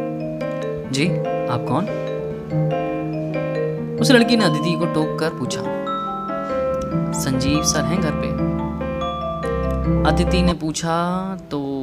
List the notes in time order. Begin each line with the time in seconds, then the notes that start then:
Already playing: D#3 A#3
0.20 D#5
0.41 C4 D5
0.62 A4
0.84 A3
1.04 D#3 C5
1.25 C4 F5
1.67 D#5
1.87 C4 D5
2.07 A4
2.30 A3
2.50 D#3 C5
2.71 C4 F5
3.13 D#5
3.34 C4 D5
3.55 A#4
3.77 A#3
3.98 D#3 C5
4.19 C4 F5
4.40 C6
4.61 D#5
4.81 C4 D5
5.02 A4
5.24 E4
5.45 G3 C#5
5.64 C#4 A5
5.87 E6
6.07 G5
6.28 C#4 E5
6.49 D2 C4 C5
6.71 C4
6.91 E3 E4 D5
7.13 A5
7.34 C4
7.54 F5 D6
7.75 E5
7.96 C4 C5
8.18 C4
8.38 E3 E4 D5
8.59 A5
8.81 C4
9.01 F5 D6
9.21 E5
9.43 C2 C4 A#4
9.63 C4 E5
9.84 E3 E4 C5
10.05 G5
10.27 C4
10.46 E5